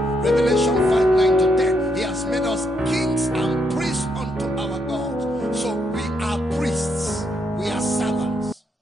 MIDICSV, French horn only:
0, 0, Header, 1, 2, 480
1, 0, Start_track
1, 0, Tempo, 1011804
1, 353, Time_signature, 3, 2, 24, 8
1, 1309, Tempo, 1045296
1, 2269, Tempo, 1071429
1, 2749, Tempo, 1149425
1, 3836, End_track
2, 0, Start_track
2, 0, Title_t, "French horn"
2, 0, Program_c, 0, 60
2, 0, Note_on_c, 0, 68, 88
2, 114, Note_on_c, 0, 70, 109
2, 121, Note_off_c, 0, 68, 0
2, 234, Note_off_c, 0, 70, 0
2, 237, Note_on_c, 0, 68, 99
2, 355, Note_on_c, 0, 66, 103
2, 362, Note_off_c, 0, 68, 0
2, 840, Note_on_c, 0, 61, 83
2, 847, Note_off_c, 0, 66, 0
2, 1307, Note_on_c, 0, 63, 84
2, 1314, Note_off_c, 0, 61, 0
2, 1786, Note_off_c, 0, 63, 0
2, 2274, Note_on_c, 0, 61, 80
2, 2390, Note_on_c, 0, 59, 79
2, 2396, Note_off_c, 0, 61, 0
2, 2511, Note_on_c, 0, 58, 69
2, 2518, Note_off_c, 0, 59, 0
2, 2627, Note_off_c, 0, 58, 0
2, 2630, Note_on_c, 0, 56, 66
2, 2749, Note_off_c, 0, 56, 0
2, 2755, Note_on_c, 0, 58, 73
2, 3228, Note_on_c, 0, 56, 75
2, 3234, Note_off_c, 0, 58, 0
2, 3836, Note_off_c, 0, 56, 0
2, 3836, End_track
0, 0, End_of_file